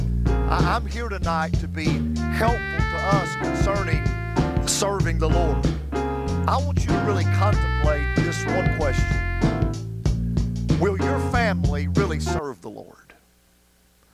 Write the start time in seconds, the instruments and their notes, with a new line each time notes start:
Already playing: upright bass A#1
0.25 upright piano C#3 A#3 C4 G#4, kick, closed hi-hat
0.59 upright bass C#2, snare, closed hi-hat
0.91 closed hi-hat
1.22 upright bass F2, closed hi-hat
1.42 closed hi-hat
1.54 kick, closed hi-hat
1.85 upright bass D#2, snare, closed hi-hat
2.16 muted trumpet F4, closed hi-hat
2.42 muted trumpet F#4
2.47 upright bass D2, muted trumpet G4, kick, closed hi-hat
2.78 muted trumpet A4, kick, closed hi-hat
2.98 closed hi-hat
3.11 upright bass C2, snare, closed hi-hat
3.40 upright piano D3 F3 C4 E4, muted trumpet F4, closed hi-hat
3.61 kick
3.74 upright bass A1, closed hi-hat
3.93 kick
4.06 kick, closed hi-hat
4.36 upright bass D2, upright piano D3 F3 C4 D4, snare, closed hi-hat
4.57 kick
4.68 closed hi-hat
5.00 upright bass A#1, kick, closed hi-hat
5.29 upright piano C#3 A#3 C4 G#4, kick, closed hi-hat
5.63 upright bass C#2, snare, closed hi-hat
5.92 upright piano C#3 A#3 C4 G#4, closed hi-hat
6.26 upright bass F2, closed hi-hat
6.58 closed hi-hat
6.77 kick
6.88 upright bass G2, upright piano C#3 A#3 C4 F4, snare, closed hi-hat
7.21 muted trumpet F4, closed hi-hat
7.53 upright bass B1, muted trumpet A4, kick, closed hi-hat
7.84 muted trumpet G4, kick, closed hi-hat
8.16 upright bass A1, snare, closed hi-hat
8.46 upright piano D3 A3 B3 F4, muted trumpet F4, closed hi-hat
8.66 kick
8.79 upright bass F1, muted trumpet F4, closed hi-hat
8.98 kick, closed hi-hat
9.11 kick, closed hi-hat
9.41 upright bass A1, upright piano D3 A3 B3 E4, snare, closed hi-hat
9.62 kick
9.74 closed hi-hat
10.06 upright bass A#1, kick, closed hi-hat
10.37 kick, closed hi-hat
10.56 closed hi-hat
10.69 upright bass F2, snare, closed hi-hat
10.99 upright piano C#3 A#3 C4 G#4, closed hi-hat
11.33 upright bass F2, closed hi-hat
11.64 kick, closed hi-hat
11.95 upright bass D#2, snare, closed hi-hat
12.26 upright piano F3 F4, closed hi-hat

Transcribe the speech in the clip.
I, am here tonight to be helpful to us concerning serving the Lord. I want you to really contemplate this one question Will your family really serve the Lord?